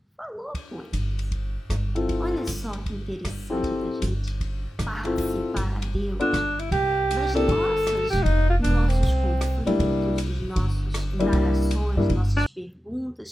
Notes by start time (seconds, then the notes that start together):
0.54 kick, ride
0.93 G1, hi-hat pedal, ride
1.19 ride
1.32 kick, ride
1.70 G1, cross-stick, hi-hat pedal, ride
1.95 C4 E4 F4 A4, ride
2.09 kick, ride
2.47 G1, hi-hat pedal, ride
2.73 ride
2.86 kick, ride
3.24 G1, cross-stick, hi-hat pedal, ride
3.50 C4 E4 G4 A4
3.63 kick, ride
4.02 G1, hi-hat pedal, ride
4.27 ride
4.41 kick, ride
4.79 G1, cross-stick, hi-hat pedal, ride
5.04 C4 E4 F4 A4, ride
5.18 kick, ride
5.56 G1, hi-hat pedal, ride
5.82 ride
5.95 kick
6.20 B3 D4 F4 A4, ride
6.33 G1, cross-stick, hi-hat pedal, ride
6.59 E4, ride
6.71 C2 G4, kick, ride
7.11 hi-hat pedal, ride
7.35 A#3 D4 E4 G4 A4, ride
7.48 G1, kick, ride
7.87 cross-stick, hi-hat pedal, ride
8.10 E1 G4, ride
8.23 F1 D#4, kick, ride
8.50 F4
8.62 E1 D4, hi-hat pedal, ride
8.89 C4, ride
9.02 C2, kick, ride
9.41 cross-stick, hi-hat pedal, ride
9.66 G3 A#3 D4 E4, muted upright bass stroke, ride
9.79 C2, kick, ride
10.18 hi-hat pedal, ride
10.44 muted upright bass stroke
10.56 G1, kick, ride
10.94 cross-stick, hi-hat pedal, ride
11.19 G3 A#3 D4 E4, ride
11.32 C2, kick, ride
11.71 hi-hat pedal, ride
11.96 G2 G3 A#3 D4 E4
12.10 G1, kick, ride
12.37 D4